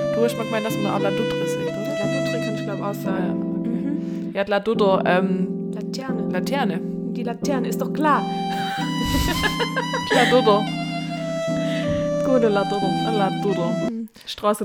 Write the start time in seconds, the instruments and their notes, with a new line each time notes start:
Already playing: tine electric piano D3 G3 B3 C4 E4, violin D5
0.31 violin C5
0.69 tine electric piano D3 G3 C4 D4 E4
0.98 violin B4
1.67 violin E5
2.03 tine electric piano D3 G3 B3 C4 E4
3.05 tine electric piano F3 G3 A3 C4 E4
4.75 tine electric piano F3 G3 A3 C4 G4
6.08 tine electric piano F3 G3 A3 C4 G4
7.42 tine electric piano F3 G3 A3 C4 G4
8.14 violin G5
8.78 tine electric piano E3 G3 B3 C4 D4, violin B5
9.33 violin C6
9.81 violin B5
10.13 tine electric piano E3 G3 B3 C4 D4, violin G5
10.67 violin F5
11.10 violin F5
11.17 violin E5
11.47 tine electric piano E3 G3 B3 C4 D4
11.83 violin D5
12.50 violin G5
12.81 tine electric piano E3 G3 B3 C4 E4
13.50 violin E5
13.81 tine electric piano G3 A3 C4 E4 F4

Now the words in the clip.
du hast mal gemeint, dass man auch Ladutre sagt, oder? La Dutre kann ich glaube Ja, aussagen. okay. Ja, Ladutter, ähm, Laterne. Laterne. Die Laterne ist doch klar. Ladutter. Gute. Ladutter. Straße